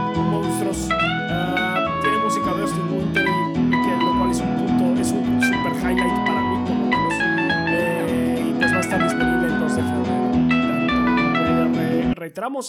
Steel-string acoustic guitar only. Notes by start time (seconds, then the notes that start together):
0.04 E3 G#3 B3 E4
0.14 E2 B2 E3 G#3 B3 E4
0.32 E3 G#3 B3 E4
0.43 E2 B2 E3 G#3 B3 E4
0.62 E3 G#3 B3 E4
0.71 E3 G#3 B3 E4
0.90 E3 G#3 B3 E4
0.99 E2 B2 E3 G#3 B3 E4
1.17 E3 G#3 B3 E4
1.27 A2 E3 A3 C#4 E4
1.46 A3 C#4 E4
1.57 A2 E3 A3 C#4 E4
1.75 A3 C#4 E4
1.85 E3 A3 C#4 E4
2.03 A3 C#4 E4
2.14 A2 E3 A3 C#4 E4
2.32 A3 C#4 E4
2.43 A2 E3 A3 C#4 E4
2.61 A3 C#4 E4
2.70 A2 E3 A3 C#4 E4
2.88 A3 C#4 E4
2.99 E3 A3 C#4 E4
3.16 A3 C#4 E4
3.26 A2 E3 A3 C#4 E4
3.43 A3 C#4 E4
3.54 E2 B2 E3 G#3 B3 E4
3.72 E3 G#3 B3 E4
3.82 E2 B2 E3 G#3 B3 E4
3.99 E3 G#3 B3 E4
4.09 E3 G#3 B3 E4
4.28 E3 G#3 B3 E4
4.38 E2 B2 E3 G#3 B3 E4
4.56 E3 G#3 B3 E4
4.67 E2 B2 E3 G#3 B3 E4
4.85 E3 G#3 B3 E4
4.96 E2 B2 E3 G#3 B3 E4
5.14 E3 G#3 B3 E4
5.24 E3 G#3 B3 E4
5.41 E3 G#3 B3 E4
5.51 E2 B2 E3 G#3 B3 E4
5.68 E3 G#3 B3 E4
5.79 B2 F#3 B3 D#4 F#4
5.98 B3 D#4 F#4
6.08 B2 F#3 B3 D#4 F#4
6.27 B3 D#4 F#4
6.36 F#3 B3 D#4 F#4
6.55 B3 D#4 F#4
6.65 B2 F#3 B3 D#4 F#4
6.84 B3 D#4 F#4
6.94 A2 E3 A3 C#4 E4
7.12 A3 C#4 E4
7.22 A2 E3 A3 C#4 E4
7.40 A3 C#4 E4
7.50 E3 A3 C#4 E4
7.68 A3 C#4 E4
7.78 A2 E3 A3 C#4 E4
7.97 A3 C#4 E4
8.08 E2 B2 E3 G#3 B3 E4
8.25 E3 G#3 B3 E4
8.36 E2 B2 E3 G#3 B3 E4
8.54 E3 G#3 B3 E4
8.64 E3 G#3 B3 E4
8.82 E3 G#3 B3 E4
8.90 E2 B2 E3 G#3 B3 E4
9.09 E3 G#3 B3 E4
9.20 B2 F#3 B3 D#4 F#4
9.38 B3 D#4 F#4
9.49 B2 F#3 B3 D#4 F#4
9.67 B3 D#4 F#4
9.77 F#3 B3 D#4 F#4
9.95 B3 D#4 F#4
10.04 B2 F#3 B3 D#4 F#4
10.22 B3 D#4 F#4
10.32 E2 B2 E3 G#3 B3 E4
10.50 E3 G#3 B3 E4
10.61 E2 B2 E3 G#3 B3 E4
10.79 E3 G#3 B3 E4
10.89 E3 G#3 B3 E4
11.07 E3 G#3 B3 E4
11.18 E2 B2 E3 G#3 B3 E4
11.36 E3 G#3 B3 E4
11.45 E2 B2 E3 G#3 B3 E4
11.63 E3 G#3 B3 E4
11.73 E2 B2 E3 G#3 B3 E4
11.91 E3 G#3 B3 E4
12.02 E3 G#3 B3 E4